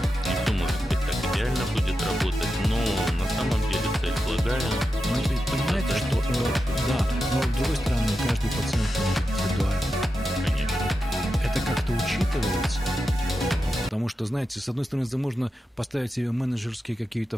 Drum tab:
CC |----------------|----------------|----------------|----------------|
RD |--x---x---x---x-|--x---x---x---x-|--x---x---x---x-|--x---x---x---x-|
HH |xxoxxxoxxxoxxxox|xxoxxxoxxxoxxxox|xxoxxxoxxxoxxxox|xxoxxxoxxxoxxxox|
TB |xxxxxxxxxxxxxxxx|xxxxxxxxxxxxxxxx|xxxxxxxxxxxxxxxx|xxxxxxxxxxxxxxxx|
CP |----x-x-----x---|----x-------x---|----x-x-----x---|----x-------x---|
BD |o---o-o-o---o---|o---o---o---o---|o---o-o-o---o---|o---o---o---o---|

CC |----------------|x---------------|----------------|----------------|
RD |--x---x---x---x-|--x---x---x---x-|--x---x---x---x-|--x---x---x---x-|
HH |xxoxxxoxxxoxxxox|xxoxxxoxxxoxxxox|xxoxxxoxxxoxxxox|xxoxxxoxxxoxxxox|
TB |xxxxxxxxxxxxxxxx|xxxxxxxxxxxxxxxx|xxxxxxxxxxxxxxxx|xxxxxxxxxxxxxxxx|
CP |----x-x-----x---|-x--x-------x---|----xx------x---|-x--x-------x---|
BD |o---o-o-o---o---|o---o---o---o---|o---o---o---o---|o---o---o---o---|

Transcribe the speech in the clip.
не все, может быть, так идеально будет работать, но на самом деле цель благая. Но ведь вы понимаете, что... Э, да, но с другой стороны, каждый пациент, он же индивидуален. Конечно это как-то учитывается, э, потому что, знаете, с одной стороны, можно поставить себе менеджерские какие-то